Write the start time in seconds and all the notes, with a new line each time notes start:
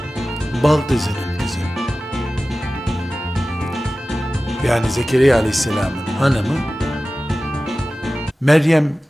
Already playing: D4 F4 A4
0.04 C5, low conga
0.15 A1 A3, muted clean electric guitar stroke, snare, high conga, low agogo, maracas
0.28 A#4
0.40 C5, kick, snare, high conga, maracas
0.53 snare, high conga, low agogo
0.65 E2 A3 D4 A4 C5, low conga, maracas
0.77 A4, low conga
0.89 F2 F3 C4 F4 A4, kick, snare, low agogo, maracas
1.02 A#4
1.14 C4 F4 A4 C5, maracas
1.27 F2
1.39 A#4, kick, snare, low agogo, maracas
1.52 F2 C5
1.63 C4 F4 A4, high conga, low conga, maracas
1.76 D5, snare, low agogo
1.88 C5, kick, snare, maracas
2.01 A4
2.12 C2 C4 F4 A4, snare, high conga, low agogo, maracas
2.26 C5
2.37 C5, kick, snare, maracas
2.50 snare, low agogo
2.61 C2 C4 F4 G4 A4, low conga, maracas
2.75 A4, high conga
2.87 F2, kick, snare, low agogo, maracas
2.99 C5, snare
3.10 C4 F4 A4 A#4, high conga, maracas
3.24 F2
3.35 A4, kick, snare, low agogo, maracas
3.48 F2 G4
3.60 C4 F4 A4, high conga, low conga, maracas
3.73 A4, snare, low agogo
3.85 A4, kick, snare, maracas
3.98 C5
4.09 C2 C4 F4 A4, snare, high conga, low agogo, maracas
4.22 A4
4.34 C5, kick, maracas
4.47 snare, low agogo
4.58 C2 C4 F4 A4 C5, low conga, maracas
4.71 A4, high conga
4.82 E2 G3 C4 E4 G4, kick, snare, low agogo, maracas
4.96 A#4, snare
5.08 C4 E4 C5, high conga, maracas
5.21 E2
5.32 A#4, kick, snare, low agogo, maracas
5.45 E2 C5
5.57 C4 E4, high conga, low conga, maracas
5.70 D5, snare, low agogo
5.82 C5, kick, snare, maracas
5.95 A4
6.06 G2 C4 E4, snare, high conga, low agogo, maracas
6.19 C5
6.31 C5, kick, snare, maracas
6.44 snare, low agogo
6.55 A1 C4 E4 G4, low conga, maracas
6.68 A4, high conga
6.80 D2 F3 A3 D4 F4 A4, kick, snare, low agogo, maracas
6.93 C5
7.04 A3 D4 A#4, high conga, maracas
7.17 D2
7.29 A4, kick, snare, low agogo, maracas
7.41 D2 G4
7.53 A3 D4, high conga, low conga, maracas
7.66 A4, snare, low agogo
7.78 A4, kick, maracas
7.91 C5
8.02 A1 A3 D4, snare, high conga, low agogo, maracas
8.15 A#4
8.27 C5, kick, snare, maracas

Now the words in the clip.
baldızının kızı. Yani Zekeriya aleyhisselamın hanımı Meryem